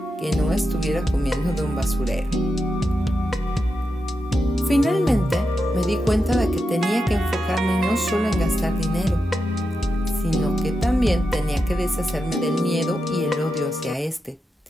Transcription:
0.00 0.31 F#3 medium
0.00 0.28 A#3 medium
0.00 0.29 C#4 medium
0.00 0.29 D#4 medium
0.00 0.28 F4 medium
0.00 0.30 F#4 medium
0.00 0.31 F5 medium
0.00 0.31 C#6 medium
0.31 1.05 F1 loud
0.31 2.28 F3 medium
0.31 2.28 G#3 medium
0.31 2.31 G#3 medium
0.31 2.29 C4 medium
0.31 2.29 D#4 medium
0.31 2.30 G4 medium
0.31 2.31 G5 medium
0.31 2.31 D#6 medium
0.31 kick loud
0.31 closed hi-hat medium
0.58 closed hi-hat medium
0.83 closed hi-hat medium
1.07 1.59 F1 loud
1.07 kick medium
1.07 closed hi-hat soft
1.32 cross-stick loud
1.32 closed hi-hat medium
1.57 1.81 C2 loud
1.57 closed hi-hat soft
1.82 2.78 E1 loud
1.82 closed hi-hat medium
2.07 closed hi-hat soft
2.31 4.28 E3 medium
2.31 4.28 G3 medium
2.31 4.31 G3 medium
2.31 4.29 B3 medium
2.31 4.29 D4 medium
2.31 4.30 F#4 medium
2.31 4.31 F#5 medium
2.31 4.30 D6 medium
2.31 closed hi-hat medium
2.58 closed hi-hat soft
2.82 3.30 E2 loud
2.82 kick medium
2.82 closed hi-hat medium
3.07 kick medium
3.32 3.56 E1 loud
3.32 cross-stick loud
3.32 closed hi-hat medium
3.57 4.29 B1 medium
3.57 kick medium
3.57 closed hi-hat soft
4.08 closed hi-hat medium
4.31 4.84 C2 loud
4.31 6.28 D#3 medium
4.31 6.28 A#3 medium
4.31 6.29 C4 medium
4.31 4.82 D4 medium
4.31 4.83 G4 medium
4.31 6.31 A#4 medium
4.31 6.31 D5 medium
4.31 6.31 D6 medium
4.31 kick loud
4.31 closed hi-hat medium
4.58 closed hi-hat medium
4.83 5.06 D#3 loud
4.83 closed hi-hat medium
5.07 5.31 C3 loud
5.07 kick medium
5.07 closed hi-hat soft
5.32 6.05 C2 loud
5.32 5.57 C5 medium
5.32 5.56 D#5 medium
5.32 cross-stick loud
5.32 closed hi-hat medium
5.57 5.82 A4 medium
5.57 5.82 C5 medium
5.57 closed hi-hat soft
5.83 6.07 F4 medium
5.83 6.07 A4 medium
5.83 closed hi-hat medium
6.07 6.55 D#2 loud
6.07 6.33 D#4 medium
6.07 6.55 G4 medium
6.07 kick medium
6.07 closed hi-hat soft
6.31 8.31 F#3 medium
6.31 8.28 A#3 medium
6.31 8.29 C#4 medium
6.31 8.29 D#4 medium
6.31 8.28 F4 medium
6.31 8.30 F#4 medium
6.31 8.31 F5 medium
6.31 8.31 C#6 medium
6.31 kick medium
6.31 closed hi-hat medium
6.58 closed hi-hat soft
6.83 7.08 G#4 medium
6.83 closed hi-hat medium
7.07 8.28 D#2 loud
7.07 7.33 F#4 medium
7.07 kick medium
7.33 7.56 G#4 medium
7.33 cross-stick loud
7.33 closed hi-hat medium
7.57 7.81 A#4 medium
7.57 closed hi-hat soft
7.83 8.08 C5 medium
8.08 8.55 C#5 medium
8.08 closed hi-hat medium
8.31 9.05 F1 loud
8.31 10.28 F3 medium
8.31 10.28 G#3 medium
8.31 10.31 G#3 medium
8.31 10.29 C4 medium
8.31 10.29 D#4 medium
8.31 8.40 F#4 medium
8.31 10.31 G5 medium
8.31 10.30 D#6 medium
8.31 kick loud
8.31 closed hi-hat medium
8.41 10.33 G4 medium
8.58 closed hi-hat medium
8.83 closed hi-hat medium
9.07 9.79 F2 loud
9.07 kick medium
9.07 closed hi-hat soft
9.32 cross-stick loud
9.32 closed hi-hat medium
9.57 closed hi-hat soft
9.83 10.79 E1 loud
9.83 closed hi-hat medium
10.07 closed hi-hat soft
10.31 12.28 E3 medium
10.31 12.28 G3 medium
10.31 12.31 G3 medium
10.31 12.29 B3 medium
10.31 12.29 D4 medium
10.31 12.30 F#4 medium
10.31 12.31 F#5 medium
10.31 13.93 D6 medium
10.31 closed hi-hat medium
10.58 closed hi-hat soft
10.82 11.06 E1 loud
10.82 kick loud
10.82 closed hi-hat medium
11.07 11.31 E1 loud
11.07 kick medium
11.32 11.56 E1 loud
11.32 cross-stick loud
11.32 closed hi-hat medium
11.57 12.29 E1 medium
11.57 kick medium
11.57 closed hi-hat soft
12.08 closed hi-hat medium
12.31 13.93 D#3 medium
12.31 13.93 A#3 medium
12.31 13.93 C4 medium
12.31 13.93 D4 medium
12.31 13.93 G4 medium
12.31 13.93 A#4 medium
12.31 13.93 D5 medium
12.31 closed hi-hat medium
12.57 closed hi-hat medium
12.82 closed hi-hat medium
13.07 closed hi-hat soft
13.32 cross-stick loud
13.32 closed hi-hat medium
13.57 closed hi-hat soft
13.82 closed hi-hat medium

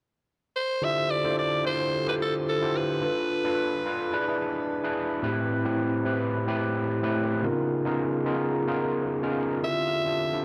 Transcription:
0.56 0.86 C5 medium
0.81 1.08 D3 medium
0.81 1.09 E4 medium
0.81 1.09 F4 medium
0.81 1.09 G4 medium
0.81 1.09 A4 medium
0.81 1.09 C5 medium
0.81 1.13 E5 loud
1.11 1.38 D5 medium
1.24 1.51 D3 medium
1.24 1.51 E4 medium
1.24 1.51 F4 medium
1.24 1.51 G4 medium
1.24 1.51 A4 medium
1.24 1.51 C5 medium
1.39 1.64 D5 medium
1.63 1.91 D3 medium
1.63 1.91 E4 medium
1.63 1.91 F4 medium
1.63 1.91 G4 medium
1.63 1.91 A4 medium
1.63 1.91 C5 medium
1.63 2.05 C5 loud
2.06 2.42 D3 medium
2.06 2.42 E4 medium
2.06 2.42 F4 medium
2.06 2.42 G4 medium
2.06 2.42 A4 medium
2.06 2.14 B4 medium
2.06 2.42 C5 medium
2.22 2.34 A4 medium
2.49 2.79 A4 medium
2.62 2.88 D3 medium
2.62 2.88 E4 medium
2.62 2.88 F4 medium
2.62 2.89 G4 medium
2.62 2.89 A4 medium
2.62 2.89 C5 medium
2.77 4.41 B4 medium
3.02 3.29 D4 medium
3.02 3.29 F4 medium
3.02 3.29 A4 medium
3.02 3.29 B4 medium
3.44 3.71 D4 medium
3.44 3.71 F4 medium
3.44 3.71 A4 medium
3.44 3.71 B4 medium
3.86 4.12 D4 medium
3.86 4.12 F4 medium
3.86 4.12 A4 medium
3.86 4.12 B4 medium
4.13 4.25 D4 medium
4.13 4.25 E4 medium
4.13 4.25 G#4 medium
4.13 4.25 B4 loud
4.28 4.62 D4 medium
4.28 4.63 E4 medium
4.28 4.63 G#4 medium
4.28 4.63 B4 medium
4.83 5.09 D4 medium
4.83 5.09 E4 medium
4.83 5.10 G#4 medium
4.83 5.10 B4 loud
5.22 5.49 A2 medium
5.22 5.49 C4 medium
5.22 5.49 E4 medium
5.22 5.50 G4 medium
5.22 5.50 B4 medium
5.65 5.91 A2 medium
5.65 5.91 C4 medium
5.65 5.92 E4 medium
5.65 5.92 G4 medium
5.65 5.92 B4 medium
6.05 6.32 A2 medium
6.05 6.32 C4 medium
6.05 6.32 E4 medium
6.05 6.32 G4 medium
6.05 6.32 B4 medium
6.47 6.82 A2 medium
6.47 6.82 C4 medium
6.47 6.82 E4 medium
6.47 6.82 G4 medium
6.47 6.83 B4 medium
7.02 7.29 A2 medium
7.02 7.29 C4 medium
7.02 7.29 E4 medium
7.02 7.29 G4 medium
7.02 7.29 B4 loud
7.42 7.69 C#3 medium
7.42 7.69 B3 medium
7.42 7.69 D#4 medium
7.42 7.70 F4 medium
7.42 7.70 G#4 medium
7.42 7.70 A#4 medium
7.85 8.11 C#3 medium
7.85 8.12 B3 medium
7.85 8.12 D#4 medium
7.85 8.12 F4 medium
7.85 8.12 G#4 medium
7.85 8.12 A#4 medium
8.25 8.52 C#3 medium
8.25 8.52 B3 medium
8.25 8.52 D#4 medium
8.25 8.52 F4 medium
8.25 8.52 G#4 medium
8.25 8.52 A#4 medium
8.67 9.02 C#3 medium
8.67 9.02 B3 medium
8.67 9.02 D#4 medium
8.67 9.03 F4 medium
8.67 9.03 G#4 medium
8.67 9.03 A#4 loud
9.22 9.49 C#3 medium
9.22 9.49 B3 medium
9.22 9.49 D#4 medium
9.22 9.49 F4 medium
9.22 9.49 G#4 medium
9.22 9.49 A#4 medium
9.62 9.89 D3 medium
9.62 9.89 C4 medium
9.62 9.89 E4 medium
9.62 9.90 F4 medium
9.62 9.90 G4 medium
9.62 9.90 A4 medium
9.62 10.42 E5 loud
10.05 10.22 D3 medium
10.05 10.22 C4 medium
10.05 10.22 E4 medium
10.05 10.22 F4 medium
10.05 10.22 G4 medium
10.05 10.22 A4 medium
10.33 10.44 D3 medium
10.33 10.44 C4 medium
10.33 10.44 E4 medium
10.33 10.44 F4 medium
10.33 10.44 G4 medium
10.33 10.44 A4 medium

